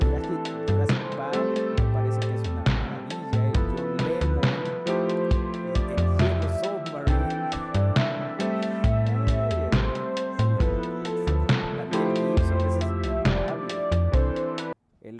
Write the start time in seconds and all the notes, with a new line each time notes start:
0.00 C2 E3 C4 D4 A4, kick, closed hi-hat
0.24 closed hi-hat
0.45 closed hi-hat
0.68 G2, closed hi-hat
0.89 C5, snare, closed hi-hat
1.12 closed hi-hat
1.32 G3 A3 C4 A4, closed hi-hat
1.56 closed hi-hat
1.78 A2 G4, kick, closed hi-hat
2.22 closed hi-hat
2.44 E2, closed hi-hat
2.66 A1, snare, closed hi-hat
3.10 A4, closed hi-hat
3.33 A2, closed hi-hat
3.53 G1 F3 B3 E4 A4 B4, kick, closed hi-hat
3.77 closed hi-hat
3.99 snare, closed hi-hat
4.21 D2, closed hi-hat
4.43 snare, closed hi-hat
4.65 closed hi-hat
4.86 F3 A3 E4 G4 C5, closed hi-hat
5.09 closed hi-hat
5.31 kick, closed hi-hat
5.54 closed hi-hat
5.75 D5, kick, closed hi-hat
5.98 F2, closed hi-hat
6.19 E5, snare, closed hi-hat
6.42 closed hi-hat
6.64 closed hi-hat
6.86 closed hi-hat
7.06 C2 E3 C4 D4 A4 G5, kick, closed hi-hat
7.30 closed hi-hat
7.52 D5, closed hi-hat
7.74 G2, closed hi-hat
7.96 E5, snare, closed hi-hat
8.39 G3 A3 C4 A4, closed hi-hat
8.63 closed hi-hat
8.84 A2 E5, kick, closed hi-hat
9.07 closed hi-hat
9.27 kick, closed hi-hat
9.51 E2, closed hi-hat
9.73 A1 C5, snare, closed hi-hat
9.95 closed hi-hat
10.17 closed hi-hat
10.39 A2, closed hi-hat
10.59 G1 F3 B3 E4 A4 B4, kick, closed hi-hat
10.83 closed hi-hat
11.05 A4, closed hi-hat
11.27 D2, closed hi-hat
11.49 snare, closed hi-hat
11.91 F3 A3 E4 G4 C5, closed hi-hat
12.16 closed hi-hat
12.37 F2 C5, kick, closed hi-hat
12.60 closed hi-hat
12.81 E5, closed hi-hat
13.03 C2, closed hi-hat
13.25 F1 D5, snare, closed hi-hat
13.48 closed hi-hat
13.70 closed hi-hat
13.92 F2, closed hi-hat
14.12 C2 E3 C4 D4 A4 C5, kick, closed hi-hat
14.36 closed hi-hat
14.58 B4, closed hi-hat